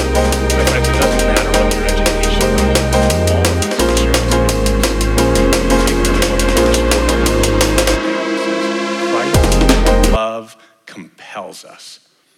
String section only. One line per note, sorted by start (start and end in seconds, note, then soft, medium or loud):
0.00 9.30 G#3 medium
0.00 3.75 D#4 medium
0.00 3.75 A#4 medium
0.00 3.75 G5 medium
3.79 9.30 C#4 medium
3.79 9.30 C5 medium
9.34 10.16 G#3 medium
9.34 10.16 A#3 medium
9.34 10.16 D#4 medium
9.34 10.16 G5 medium